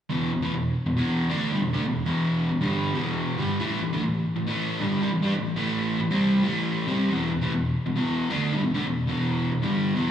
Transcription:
0.10 0.32 E2 medium
0.10 0.32 B2 medium
0.10 0.32 E3 loud
0.33 0.44 E2 medium
0.33 0.42 B2 medium
0.42 0.53 A2 medium
0.42 0.54 E3 loud
0.53 0.71 E2 medium
0.53 0.72 B2 medium
0.86 0.96 E2 medium
0.86 0.96 B2 medium
0.97 1.29 E2 medium
0.97 1.29 B2 medium
0.97 1.30 E3 loud
1.29 1.51 D3 medium
1.29 1.52 A3 loud
1.29 1.52 D4 loud
1.52 1.62 G2 medium
1.52 1.62 D3 loud
1.62 1.74 E2 medium
1.62 1.73 B2 medium
1.74 1.84 D3 medium
1.74 1.85 A3 medium
1.85 2.03 E2 medium
1.85 2.03 B2 medium
2.06 2.50 E2 medium
2.06 2.50 B2 medium
2.06 2.50 E3 medium
2.51 2.61 E2 medium
2.51 2.61 B2 medium
2.61 2.93 G2 medium
2.61 2.94 D3 medium
2.61 2.94 G3 medium
2.95 3.37 E2 medium
2.95 3.38 B2 loud
2.95 3.38 E3 medium
3.38 3.59 G2 medium
3.38 3.59 D3 loud
3.38 3.60 G3 loud
3.60 3.81 A2 loud
3.60 3.81 E3 loud
3.60 3.81 A3 loud
3.83 3.93 A2 medium
3.83 3.93 E3 medium
3.93 4.03 D3 medium
3.93 4.03 A3 medium
4.04 4.21 A2 medium
4.04 4.21 E3 medium
4.36 4.45 A2 medium
4.36 4.46 E3 medium
4.47 4.79 A2 medium
4.47 4.79 E3 loud
4.47 4.80 A3 loud
4.79 5.01 G2 medium
4.79 5.00 D3 medium
4.79 5.00 G3 loud
5.01 5.11 C3 medium
5.01 5.12 G3 loud
5.12 5.23 A2 medium
5.12 5.22 E3 medium
5.22 5.33 G3 medium
5.22 5.34 D4 medium
5.35 5.52 A2 medium
5.35 5.52 E3 medium
5.56 5.99 A2 medium
5.56 5.99 E3 medium
5.56 6.00 A3 loud
6.00 6.10 A2 medium
6.00 6.11 E3 medium
6.11 6.43 C3 medium
6.11 6.43 G3 loud
6.11 6.44 C4 medium
6.43 6.87 A2 medium
6.43 6.87 E3 loud
6.43 6.88 A3 loud
6.87 7.09 C3 medium
6.87 7.09 G3 medium
6.87 7.10 C4 loud
7.10 7.30 E2 medium
7.10 7.31 B2 medium
7.10 7.32 E3 loud
7.31 7.43 E2 medium
7.31 7.41 B2 medium
7.42 7.53 A2 medium
7.42 7.53 E3 loud
7.53 7.71 E2 medium
7.53 7.71 B2 medium
7.86 7.94 E2 medium
7.86 7.95 B2 medium
7.96 8.29 E2 loud
7.96 8.29 B2 loud
7.96 8.30 E3 medium
8.30 8.52 D3 medium
8.30 8.52 A3 medium
8.30 8.52 D4 loud
8.52 8.63 G2 loud
8.52 8.63 D3 loud
8.63 8.74 E2 medium
8.63 8.74 B2 medium
8.74 8.85 D3 medium
8.74 8.85 A3 loud
8.86 9.03 E2 medium
8.86 9.04 B2 medium
9.07 9.50 E2 medium
9.07 9.51 B2 loud
9.07 9.51 E3 loud
9.52 9.62 E2 medium
9.52 9.63 B2 medium
9.62 9.95 G2 medium
9.62 9.95 D3 medium
9.62 9.95 G3 loud
9.95 10.11 E2 loud
9.95 10.11 B2 loud
9.95 10.11 E3 loud

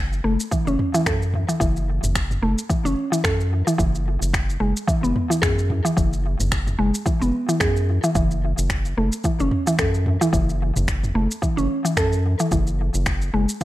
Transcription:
0.00 0.21 F#1 medium
0.13 shaker soft
0.24 0.37 F#1 loud
0.24 0.39 A3 medium
0.40 shaker medium
0.51 0.66 E3 medium
0.51 kick medium
0.51 shaker medium
0.67 0.77 F#1 loud
0.67 0.93 C#4 medium
0.67 shaker soft
0.79 mid tom medium
0.94 1.05 E3 loud
0.94 shaker medium
1.06 1.45 F#2 medium
1.06 1.21 A4 loud
1.06 finger snap medium
1.06 kick loud
1.06 shaker medium
1.22 shaker soft
1.34 mid tom medium
1.49 1.55 E3 medium
1.49 shaker medium
1.60 1.99 F#1 medium
1.60 1.75 E3 loud
1.60 kick loud
1.60 shaker medium
1.76 shaker soft
2.03 2.39 F#1 medium
2.03 mid tom medium
2.03 shaker medium
2.15 finger snap loud
2.15 kick loud
2.15 shaker medium
2.31 mid tom medium
2.31 shaker soft
2.42 2.55 F#1 loud
2.42 2.57 A3 medium
2.58 shaker medium
2.69 2.84 E3 medium
2.69 kick loud
2.69 shaker medium
2.85 2.95 F#1 loud
2.85 3.11 C#4 medium
2.85 shaker soft
3.12 3.23 E3 loud
3.12 shaker medium
3.24 3.63 F#2 loud
3.24 3.39 A4 loud
3.24 finger snap loud
3.24 kick loud
3.24 shaker medium
3.40 shaker soft
3.67 3.74 E3 medium
3.67 shaker medium
3.78 4.17 F#1 loud
3.78 3.93 E3 loud
3.78 kick loud
3.78 shaker medium
3.95 shaker soft
4.21 4.57 F#1 medium
4.21 shaker medium
4.33 finger snap loud
4.33 kick loud
4.33 shaker medium
4.50 shaker soft
4.60 4.73 F#1 loud
4.60 4.75 G#3 medium
4.77 shaker medium
4.88 5.02 E3 loud
4.88 kick loud
4.88 shaker medium
5.03 5.13 F#1 loud
5.03 5.29 B3 medium
5.03 shaker soft
5.16 mid tom medium
5.30 5.41 E3 medium
5.30 shaker medium
5.42 5.81 F#2 medium
5.42 5.57 G#4 loud
5.42 finger snap medium
5.42 kick loud
5.42 shaker medium
5.59 shaker soft
5.70 mid tom medium
5.85 5.92 E3 loud
5.85 shaker medium
5.97 6.36 F#1 medium
5.97 6.12 E3 medium
5.97 kick loud
5.97 shaker medium
6.13 shaker soft
6.40 6.76 F#1 medium
6.40 mid tom medium
6.40 shaker medium
6.52 finger snap loud
6.52 kick loud
6.52 shaker medium
6.67 mid tom medium
6.67 shaker soft
6.79 6.92 F#1 loud
6.79 6.93 G#3 medium
6.94 shaker medium
7.06 7.21 E3 medium
7.06 kick loud
7.06 shaker medium
7.22 7.32 F#1 loud
7.22 7.47 B3 medium
7.22 shaker soft
7.49 7.59 E3 medium
7.49 shaker medium
7.60 7.99 F#2 medium
7.60 7.75 G#4 loud
7.60 finger snap medium
7.60 kick loud
7.60 shaker medium
7.76 shaker soft
8.04 8.10 E3 loud
8.04 shaker medium
8.15 8.54 F#1 medium
8.15 8.30 E3 loud
8.15 kick loud
8.15 shaker medium
8.31 shaker soft
8.58 8.94 F#1 medium
8.58 shaker medium
8.70 finger snap loud
8.70 kick loud
8.70 shaker medium
8.85 shaker soft
8.97 9.10 F#1 loud
8.97 9.12 A3 medium
9.12 shaker medium
9.24 9.39 E3 loud
9.24 kick medium
9.24 shaker medium
9.40 9.50 F#1 loud
9.40 9.66 C#4 medium
9.40 shaker soft
9.51 mid tom medium
9.67 9.78 E3 loud
9.67 shaker medium
9.79 10.17 F#2 medium
9.79 9.94 A4 loud
9.79 finger snap medium
9.79 kick loud
9.79 shaker medium
9.94 shaker soft
10.06 mid tom medium
10.21 10.28 E3 loud
10.21 shaker medium
10.33 10.72 F#1 loud
10.33 10.48 E3 loud
10.33 kick loud
10.33 shaker medium
10.49 shaker soft
10.76 11.12 F#1 medium
10.76 mid tom medium
10.76 shaker medium
10.88 finger snap loud
10.88 kick loud
10.88 shaker medium
11.04 mid tom medium
11.04 shaker soft
11.14 11.28 F#1 loud
11.14 11.30 A3 medium
11.31 shaker medium
11.42 11.57 E3 medium
11.42 kick loud
11.42 shaker medium
11.57 11.68 F#1 loud
11.57 11.83 C#4 medium
11.57 shaker soft
11.85 11.96 E3 medium
11.85 shaker medium
11.97 12.35 F#2 medium
11.97 12.12 A4 loud
11.97 finger snap medium
11.97 kick medium
11.97 shaker medium
12.13 shaker soft
12.40 12.47 E3 loud
12.40 shaker medium
12.51 12.90 F#1 loud
12.51 12.66 E3 loud
12.51 kick medium
12.51 shaker medium
12.67 shaker soft
12.94 13.30 F#1 medium
12.94 shaker medium
13.06 finger snap loud
13.06 kick loud
13.06 shaker medium
13.22 shaker soft
13.34 13.46 F#1 loud
13.34 13.48 G#3 medium
13.49 shaker medium
13.61 kick medium
13.61 shaker medium

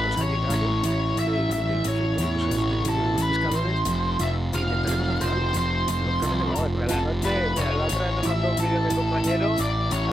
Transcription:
0.00 0.13 A1 medium
0.00 1.51 A2 medium
0.00 0.20 B4 medium
0.16 0.47 A1 medium
0.16 0.84 E4 medium
0.16 closed hi-hat medium
0.21 0.53 C#5 medium
0.49 0.80 A1 medium
0.49 1.16 C#4 medium
0.49 closed hi-hat soft
0.54 0.86 C#5 medium
0.84 1.14 A1 medium
0.84 2.17 E4 medium
0.84 1.19 C#5 medium
0.84 closed hi-hat medium
1.16 1.47 A1 medium
1.16 2.50 C#4 medium
1.16 1.50 E5 medium
1.16 closed hi-hat medium
1.50 1.81 A1 medium
1.50 3.19 E3 medium
1.50 1.83 E5 medium
1.50 closed hi-hat medium
1.84 2.15 A1 medium
1.84 3.53 A2 medium
1.84 2.90 C#5 medium
1.84 closed hi-hat medium
2.18 2.48 E2 medium
2.18 2.84 E4 medium
2.18 closed hi-hat medium
2.51 2.82 A1 medium
2.51 3.18 C#4 medium
2.51 closed hi-hat medium
2.85 3.15 A1 medium
2.85 3.86 E4 medium
2.85 closed hi-hat medium
2.89 3.22 A4 medium
3.18 3.49 A1 medium
3.18 3.86 C#4 medium
3.18 closed hi-hat medium
3.22 3.52 B4 medium
3.51 3.82 A1 medium
3.51 3.86 E3 medium
3.51 4.23 C5 medium
3.51 closed hi-hat medium
3.85 4.16 F1 medium
3.85 5.54 F2 medium
3.85 closed hi-hat medium
4.19 4.50 F1 medium
4.19 4.86 F4 medium
4.19 4.30 E5 medium
4.19 closed hi-hat medium
4.52 4.84 F1 medium
4.52 5.19 C4 medium
4.52 5.23 F5 medium
4.52 closed hi-hat medium
4.87 5.18 F1 medium
4.87 6.20 F4 medium
4.87 closed hi-hat medium
5.20 5.52 F1 medium
5.20 6.88 C4 medium
5.20 5.56 C5 medium
5.20 closed hi-hat soft
5.53 5.85 F1 medium
5.53 7.22 F3 medium
5.53 closed hi-hat medium
5.57 5.88 C5 medium
5.87 6.18 F1 medium
5.87 7.56 F2 medium
5.87 6.60 C5 medium
5.87 closed hi-hat medium
6.21 6.52 C2 medium
6.21 6.87 F4 medium
6.21 closed hi-hat medium
6.56 6.86 F1 medium
6.56 closed hi-hat medium
6.89 7.21 F1 medium
6.89 7.89 F4 medium
6.89 7.00 A4 medium
6.89 closed hi-hat medium
7.22 7.53 F1 medium
7.22 7.58 B4 medium
7.22 closed hi-hat medium
7.56 7.87 F1 medium
7.56 7.89 F3 medium
7.56 8.26 C#5 medium
7.56 closed hi-hat medium
7.89 8.21 A1 medium
7.89 9.58 A2 medium
7.89 closed hi-hat medium
8.23 8.55 A1 medium
8.23 8.89 E4 medium
8.23 8.56 E5 medium
8.23 closed hi-hat medium
8.57 8.87 A1 medium
8.57 9.27 A4 medium
8.57 closed hi-hat medium
8.90 9.21 A1 medium
8.90 10.12 E4 medium
8.90 closed hi-hat medium
9.24 9.55 A1 medium
9.24 9.60 E5 medium
9.24 closed hi-hat medium
9.56 9.89 A1 medium
9.56 10.12 E3 medium
9.56 closed hi-hat medium
9.60 9.92 D5 medium
9.91 10.12 A1 medium
9.91 10.12 A2 medium
9.91 10.12 C#5 medium
9.91 closed hi-hat medium

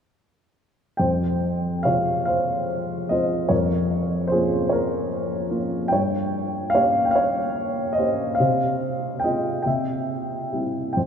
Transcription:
0.97 3.48 F2 soft
0.97 1.82 C5 soft
0.97 1.87 G5 medium
1.83 2.67 C3 soft
1.83 2.66 G#3 soft
1.83 2.67 F4 soft
1.83 2.25 C#5 soft
1.83 2.24 F5 medium
2.25 3.07 C5 soft
2.25 3.12 F5 medium
3.09 3.50 G#3 soft
3.09 3.50 C4 soft
3.09 3.50 F4 soft
3.09 3.49 C5 soft
3.09 3.52 D#5 medium
3.49 5.87 F2 soft
3.49 4.28 A#4 soft
3.49 4.27 C#5 medium
4.28 4.66 C5 medium
4.32 5.08 A#3 soft
4.32 5.08 C#4 soft
4.32 5.09 F4 soft
4.32 4.69 G#4 medium
4.69 5.58 A#4 soft
4.69 5.56 C#5 medium
5.50 5.90 A#3 soft
5.50 5.90 C#4 soft
5.50 5.90 F4 soft
5.88 8.36 G2 soft
5.88 6.75 G5 medium
5.93 6.71 C#5 medium
6.70 7.08 F5 medium
6.75 7.55 A#3 soft
6.75 7.55 C#4 soft
6.75 7.55 G4 soft
6.75 7.07 C#5 medium
7.05 7.14 G5 medium
7.11 7.99 F5 medium
7.16 7.94 C#5 medium
7.93 8.38 D#5 medium
7.98 8.38 A#3 soft
7.98 8.39 C#4 soft
7.98 8.39 G4 soft
7.98 8.36 C5 soft
8.35 9.23 F5 medium
8.39 9.63 C3 soft
8.39 9.19 C5 soft
9.20 9.65 G#3 soft
9.20 9.61 G5 medium
9.24 9.66 C4 soft
9.24 9.65 F4 soft
9.24 9.64 D#5 soft
9.62 10.93 C3 soft
9.62 10.58 G5 medium
9.67 10.61 E5 soft
10.52 10.96 G3 soft
10.52 10.96 C4 soft
10.52 10.96 E4 soft
10.93 11.06 G5 medium
10.97 11.06 F2 soft
10.97 11.06 C5 soft

